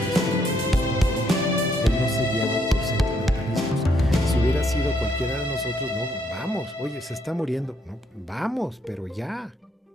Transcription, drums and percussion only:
0.02 closed hi-hat soft
0.15 snare medium
0.15 closed hi-hat medium
0.31 closed hi-hat soft
0.45 closed hi-hat medium
0.59 closed hi-hat soft
0.73 kick medium
0.73 closed hi-hat medium
1.01 kick medium
1.01 closed hi-hat medium
1.16 closed hi-hat soft
1.29 snare loud
1.29 closed hi-hat medium
1.58 closed hi-hat medium
1.72 closed hi-hat soft
1.86 kick medium
2.71 kick medium
3.00 kick medium
3.28 kick medium
3.56 snare soft
3.71 high tom soft
3.85 mid tom medium
3.99 floor tom medium
4.14 snare medium
4.14 floor tom medium
4.14 crash medium

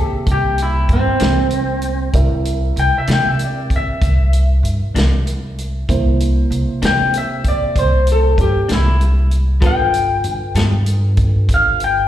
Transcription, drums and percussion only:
0.27 kick medium
0.27 closed hi-hat medium
0.58 closed hi-hat medium
0.89 kick medium
0.89 closed hi-hat medium
1.20 snare loud
1.20 closed hi-hat medium
1.50 closed hi-hat medium
1.82 closed hi-hat medium
2.13 kick medium
2.13 closed hi-hat medium
2.45 closed hi-hat medium
2.77 closed hi-hat medium
3.07 snare medium
3.07 closed hi-hat medium
3.39 closed hi-hat medium
3.70 kick medium
3.70 closed hi-hat soft
4.02 kick medium
4.02 closed hi-hat medium
4.33 closed hi-hat medium
4.65 closed hi-hat medium
4.96 snare loud
4.96 closed hi-hat medium
5.27 closed hi-hat medium
5.58 closed hi-hat medium
5.89 kick medium
5.89 closed hi-hat medium
6.20 closed hi-hat medium
6.52 closed hi-hat medium
6.82 snare loud
6.82 closed hi-hat medium
7.14 closed hi-hat medium
7.44 kick medium
7.44 closed hi-hat medium
7.76 kick medium
7.76 closed hi-hat medium
8.07 closed hi-hat medium
8.38 kick medium
8.38 closed hi-hat medium
8.69 snare loud
8.69 closed hi-hat medium
9.01 closed hi-hat medium
9.31 closed hi-hat soft
9.62 kick loud
9.62 closed hi-hat medium
9.94 closed hi-hat medium
10.24 closed hi-hat soft
10.55 snare loud
10.55 closed hi-hat medium
10.86 closed hi-hat medium
11.17 kick medium
11.17 closed hi-hat medium
11.49 kick medium
11.49 closed hi-hat medium
11.80 closed hi-hat medium

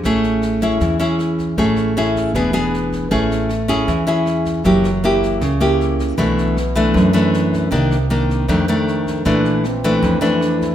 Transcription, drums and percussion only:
0.04 kick soft
0.04 cross-stick soft
0.04 snare soft
0.23 snare soft
0.42 cross-stick medium
0.42 snare soft
0.61 kick soft
0.61 snare soft
0.80 kick medium
0.80 snare soft
1.00 snare soft
1.19 cross-stick soft
1.19 snare soft
1.38 kick soft
1.38 snare soft
1.57 kick soft
1.57 snare soft
1.76 cross-stick medium
1.76 snare soft
1.96 snare soft
2.15 kick soft
2.15 snare soft
2.34 kick medium
2.34 cross-stick medium
2.34 snare soft
2.54 snare soft
2.73 snare soft
2.92 kick soft
2.92 snare soft
3.11 kick soft
3.11 cross-stick soft
3.11 snare soft
3.31 snare soft
3.49 cross-stick medium
3.49 snare soft
3.68 kick soft
3.68 snare soft
3.87 kick soft
3.87 snare soft
4.07 snare soft
4.26 cross-stick medium
4.26 snare soft
4.45 kick soft
4.45 snare soft
4.64 kick medium
4.64 snare soft
4.84 cross-stick medium
4.84 snare soft
5.03 snare soft
5.22 kick soft
5.22 snare soft
5.41 kick medium
5.41 cross-stick medium
5.41 snare soft
5.61 snare soft
5.80 snare soft
5.99 kick soft
5.99 snare soft
6.18 kick soft
6.18 cross-stick medium
6.18 snare soft
6.38 snare soft
6.57 cross-stick medium
6.57 snare soft
6.76 kick soft
6.76 snare soft
6.95 kick medium
6.95 snare soft
7.15 snare soft
7.34 cross-stick medium
7.34 snare soft
7.53 kick soft
7.53 snare soft
7.72 kick medium
7.72 snare soft
7.91 cross-stick medium
7.91 snare soft
8.11 snare soft
8.29 kick soft
8.29 snare soft
8.49 kick medium
8.49 cross-stick medium
8.49 snare soft
8.68 snare soft
8.88 snare soft
9.06 kick soft
9.06 snare soft
9.26 kick soft
9.26 cross-stick soft
9.26 snare soft
9.45 snare soft
9.64 cross-stick medium
9.64 snare soft
9.83 kick soft
9.83 snare soft
10.03 kick medium
10.03 snare soft
10.23 snare soft
10.41 cross-stick medium
10.41 snare soft
10.60 kick soft
10.60 snare soft

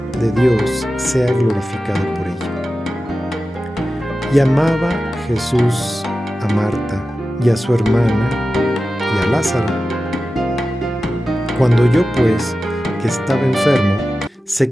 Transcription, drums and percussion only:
0.13 low bongo medium
0.13 high conga medium
0.13 low timbale medium
0.36 low bongo medium
0.36 high conga medium
0.36 low timbale medium
0.59 high bongo medium
0.59 high timbale medium
0.59 claves medium
0.82 high conga soft
0.82 high timbale medium
1.05 high bongo medium
1.05 high conga medium
1.05 high timbale medium
1.28 high conga soft
1.28 high timbale medium
1.28 claves medium
1.50 high bongo medium
1.50 high conga soft
1.73 high conga soft
1.73 high timbale medium
1.95 high bongo medium
1.95 low bongo medium
1.95 high conga medium
1.95 high timbale medium
1.95 claves medium
2.18 high conga medium
2.41 high bongo medium
2.41 high conga soft
2.41 high timbale medium
2.64 high conga soft
2.64 high timbale medium
2.86 high bongo medium
2.86 high conga medium
2.86 high timbale medium
2.86 claves medium
3.09 high bongo soft
3.09 high conga soft
3.32 high bongo medium
3.32 high conga soft
3.32 high timbale medium
3.32 claves medium
3.54 high bongo soft
3.54 high conga soft
3.77 high bongo medium
3.77 low bongo medium
3.77 high conga medium
3.77 high timbale medium
3.77 low timbale medium
3.99 high bongo soft
3.99 high conga medium
4.22 high bongo medium
4.22 high conga soft
4.22 high timbale medium
4.22 claves medium
4.45 high conga soft
4.45 high timbale medium
4.67 high bongo medium
4.67 high conga medium
4.67 high timbale medium
4.91 high conga soft
4.91 high timbale medium
4.91 claves medium
5.13 high bongo medium
5.13 high conga soft
5.36 high conga soft
5.36 high timbale medium
5.59 high bongo medium
5.59 low bongo medium
5.59 high conga medium
5.59 high timbale medium
5.59 low timbale medium
5.59 claves medium
5.81 high conga medium
6.04 high bongo medium
6.04 high timbale medium
6.27 high conga soft
6.27 high timbale medium
6.49 high bongo medium
6.49 high conga medium
6.49 high timbale medium
6.49 claves medium
6.73 high bongo soft
6.73 high conga soft
7.86 high bongo medium
7.86 high timbale medium
7.86 claves medium
8.09 high conga soft
8.09 high timbale medium
8.31 high bongo medium
8.31 high conga medium
8.31 high timbale medium
8.54 high conga soft
8.54 low conga medium
8.54 high timbale medium
8.54 claves medium
8.76 high bongo medium
8.76 high conga soft
9.00 high conga soft
9.00 high timbale medium
9.22 high bongo medium
9.22 low bongo medium
9.22 high conga medium
9.22 high timbale medium
9.22 claves medium
9.45 high conga medium
9.45 high timbale medium
9.68 high bongo medium
9.68 high conga soft
9.90 high bongo soft
9.90 high conga soft
9.90 high timbale medium
10.13 high bongo medium
10.13 high conga loud
10.13 high timbale medium
10.13 claves medium
10.36 high bongo soft
10.36 high conga soft
10.58 high bongo medium
10.58 high conga soft
10.58 high timbale medium
10.58 claves medium
10.81 high bongo soft
10.81 high conga soft
11.03 high bongo medium
11.03 low bongo medium
11.03 high conga medium
11.03 high timbale medium
11.03 low timbale medium
11.27 high conga medium
11.49 high bongo medium
11.49 high conga soft
11.49 high timbale loud
11.49 claves medium
11.71 high conga soft
11.71 high timbale medium
11.94 high bongo medium
11.94 high conga medium
11.94 high timbale medium
12.17 high conga soft
12.17 low conga medium
12.17 high timbale medium
12.17 claves medium
12.39 high bongo medium
12.39 high conga soft
12.62 high conga soft
12.62 high timbale medium
12.85 high bongo medium
12.85 low bongo medium
12.85 high conga medium
12.85 high timbale medium
12.85 low timbale medium
12.85 claves medium
13.08 high conga medium
13.08 high timbale medium
13.30 high bongo medium
13.30 high conga soft
13.53 high bongo soft
13.53 high conga soft
13.53 high timbale medium
13.76 high bongo medium
13.76 high conga loud
13.76 high timbale medium
13.76 claves medium
13.99 high bongo soft
13.99 high conga soft
14.21 high bongo medium
14.21 high conga soft
14.21 high timbale medium
14.21 claves medium

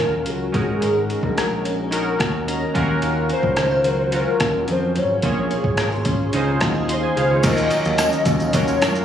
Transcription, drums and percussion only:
0.26 closed hi-hat medium
0.54 kick loud
0.54 closed hi-hat medium
0.82 closed hi-hat medium
1.10 closed hi-hat soft
1.23 kick medium
1.38 cross-stick medium
1.38 closed hi-hat medium
1.65 closed hi-hat medium
1.92 closed hi-hat medium
2.20 kick medium
2.20 cross-stick medium
2.20 closed hi-hat soft
2.48 closed hi-hat medium
2.75 kick loud
2.75 closed hi-hat medium
3.02 closed hi-hat medium
3.29 closed hi-hat soft
3.43 kick medium
3.56 cross-stick medium
3.56 closed hi-hat medium
3.84 closed hi-hat medium
4.12 closed hi-hat medium
4.40 kick medium
4.40 cross-stick medium
4.40 closed hi-hat soft
4.68 closed hi-hat medium
4.96 closed hi-hat medium
5.22 kick medium
5.22 closed hi-hat medium
5.51 closed hi-hat soft
5.64 kick medium
5.77 cross-stick medium
5.77 closed hi-hat medium
6.05 kick medium
6.05 closed hi-hat medium
6.33 closed hi-hat medium
6.61 kick medium
6.61 cross-stick medium
6.61 closed hi-hat soft
6.89 closed hi-hat medium
7.17 closed hi-hat medium
7.43 kick loud
7.43 closed hi-hat medium
7.43 crash medium
7.43 tambourine soft
7.43 shaker medium
7.57 shaker medium
7.71 closed hi-hat soft
7.71 tambourine soft
7.71 shaker soft
7.85 shaker medium
7.98 cross-stick medium
7.98 closed hi-hat medium
7.98 tambourine medium
7.98 shaker medium
8.12 shaker soft
8.25 kick loud
8.25 closed hi-hat medium
8.25 tambourine soft
8.25 shaker medium
8.40 tambourine soft
8.40 shaker soft
8.53 kick medium
8.53 closed hi-hat medium
8.53 tambourine soft
8.53 shaker medium
8.68 tambourine soft
8.68 shaker medium
8.82 cross-stick loud
8.82 closed hi-hat soft
8.82 tambourine medium
8.82 shaker medium
8.95 shaker medium

